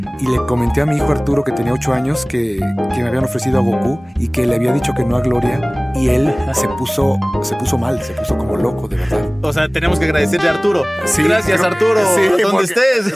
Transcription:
0.03 upright bass F2, grand piano G#5
0.13 upright bass D#2
0.24 upright bass C2, grand piano C6
0.35 upright bass D#2, grand piano F3 A#3 D#4 G#4 D6
0.57 grand piano A#5
0.66 upright bass D2, grand piano G5
0.70 grand piano G#5
0.87 grand piano F5, muted upright bass stroke
0.99 upright bass C2, grand piano F3 A#3 D#4 G#4 G5
1.20 grand piano C5
1.31 upright bass D#2, grand piano D#5
1.50 grand piano F3 A#3 D#4 F4 G5
1.63 upright bass D2
1.67 grand piano G#5
1.85 grand piano G5
1.95 upright bass C2, grand piano F5
2.14 grand piano C5
2.26 upright bass D#2
2.58 upright bass G2, grand piano F5
2.77 grand piano F3 A#3 D#4 G#4 G5
2.89 upright bass F2, grand piano G#5
3.09 grand piano C5
3.20 upright bass G#2, grand piano D#5
3.42 grand piano G5
3.52 upright bass G2, grand piano G#5
3.72 grand piano G#3 D4 G4 C5 G5
3.84 upright bass F2
4.15 upright bass D#2
4.36 grand piano D5
4.48 upright bass D2, grand piano D#5
4.67 grand piano G3 C4 F4 A#4 F5
4.79 upright bass C2, grand piano G5
4.97 grand piano B4
5.01 grand piano C5
5.10 upright bass G1
5.15 grand piano D#5
5.35 grand piano G5
5.42 upright bass A#1, grand piano D#3 G#3 D4 G4 G#5
5.63 grand piano F5
5.74 upright bass C2, grand piano G5
5.96 grand piano C5
6.06 upright bass D2, grand piano D#5
6.25 grand piano F3 A#3 D#4 G#4 G5, muted upright bass stroke
6.38 upright bass D#2, grand piano G#5
6.53 grand piano G#3 D4 G4 C5 B5
6.59 grand piano C6
6.69 upright bass F2, grand piano A#5
6.89 grand piano D#5
7.01 upright bass G2, grand piano G5
7.22 grand piano C6
7.33 upright bass G#2, grand piano F3 A#3 D#4 G#4 A#5
7.52 grand piano G#5
7.65 upright bass F2, grand piano G5
7.88 grand piano D#5
7.97 upright bass D#2
8.02 grand piano C5
8.18 grand piano D#5
8.28 upright bass D2, grand piano E3 A3 D4 G4
8.48 grand piano F3 A#3 D#4 G#4
8.59 upright bass C2, grand piano F3 A#3 D#4 G#4
8.91 upright bass A#1
9.11 grand piano F3 A#3 D#4 G#4
9.23 upright bass G#1
9.54 upright bass C2
9.86 upright bass D#2, grand piano D#3 G#3 D4 G4
10.17 upright bass G2, grand piano F3 A#3 D#4 F4
10.37 trumpet G4, muted upright bass stroke
10.49 upright bass F2, grand piano G#3 D4 G4 A#4
10.69 trumpet G4
10.82 trumpet D5
11.02 grand piano G3 C4 F4 G#4, trumpet C5
11.10 upright bass F#2, trumpet G4 G#4
11.34 trumpet F4
11.44 upright bass G#2, grand piano F3 A#3 D#4 G4
11.97 grand piano F3 A#3 D#4 G4
12.28 trumpet G4, muted upright bass stroke

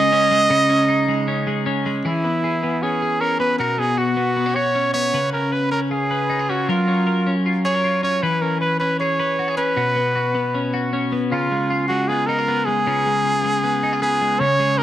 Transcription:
Already playing: clean electric guitar C#3 G#3 C#4 D#4, trumpet D#5
0.12 clean electric guitar C#4
0.31 clean electric guitar G#3
0.50 clean electric guitar C#3 D#4
0.69 clean electric guitar C#4
0.89 clean electric guitar D#4
1.08 clean electric guitar G#3
1.28 clean electric guitar C#4
1.47 clean electric guitar G#3
1.66 clean electric guitar C#4
1.86 clean electric guitar G#3
2.05 clean electric guitar E3 G#4, trumpet E4
2.24 clean electric guitar B3
2.44 clean electric guitar G#4
2.63 clean electric guitar B3
2.83 clean electric guitar C#4, trumpet G#4
3.02 clean electric guitar G#4
3.21 clean electric guitar C#4, trumpet A#4
3.40 clean electric guitar B3, trumpet B4
3.59 clean electric guitar B2 F#4, trumpet A#4
3.78 clean electric guitar B3, trumpet G#4
3.97 clean electric guitar F#4, trumpet F#4
4.17 clean electric guitar B3
4.37 clean electric guitar B3
4.46 clean electric guitar C#4
4.56 clean electric guitar F#4, trumpet C#5
4.75 clean electric guitar C#4
4.93 clean electric guitar B3, trumpet C#5
5.14 clean electric guitar C#3 B4
5.33 clean electric guitar C#4, trumpet A#4
5.52 clean electric guitar B4, trumpet B4
5.71 clean electric guitar C#4, trumpet A#4
5.91 clean electric guitar F4, trumpet G#4
6.11 clean electric guitar B4
6.30 clean electric guitar D#4
6.39 clean electric guitar F4
6.49 clean electric guitar C#4, trumpet F#4
6.68 clean electric guitar F#3 A#4, trumpet F4
6.88 clean electric guitar C#4
7.07 clean electric guitar A#4
7.27 clean electric guitar C#4
7.46 clean electric guitar F4
7.65 clean electric guitar G#4, trumpet C#5
7.75 clean electric guitar A#4
7.84 clean electric guitar F4
8.03 clean electric guitar C#4, trumpet C#5
8.23 clean electric guitar E3 B4, trumpet B4
8.42 clean electric guitar C#4, trumpet A#4
8.61 trumpet B4, clean electric guitar B4
8.79 clean electric guitar C#4, trumpet B4
9.00 clean electric guitar G#4, trumpet C#5
9.20 clean electric guitar B4
9.39 clean electric guitar F#4
9.48 clean electric guitar G#4
9.57 clean electric guitar C#4, trumpet B4
9.76 clean electric guitar B2 F#4
9.96 clean electric guitar B3
10.15 clean electric guitar F#4
10.35 clean electric guitar B3
10.55 clean electric guitar C#4
10.74 clean electric guitar F#4
10.93 clean electric guitar C#4
11.12 clean electric guitar B3
11.32 clean electric guitar C#3 F4, trumpet F4
11.51 clean electric guitar G#3
11.70 clean electric guitar F4
11.88 clean electric guitar G#3, trumpet F#4
12.08 clean electric guitar B3, trumpet G#4
12.26 clean electric guitar D#4, trumpet A#4
12.39 clean electric guitar F4
12.48 clean electric guitar B3
12.65 clean electric guitar G#3, trumpet G#4
12.87 clean electric guitar C#3 F4
13.06 clean electric guitar G#3
13.25 clean electric guitar F4
13.44 clean electric guitar G#3
13.64 clean electric guitar B3
13.83 clean electric guitar D#4
13.93 clean electric guitar F4
14.02 clean electric guitar B3, trumpet G#4
14.21 clean electric guitar G#3
14.40 clean electric guitar C#3, trumpet C#5
14.60 clean electric guitar G#3
14.78 clean electric guitar D#4, trumpet A#4

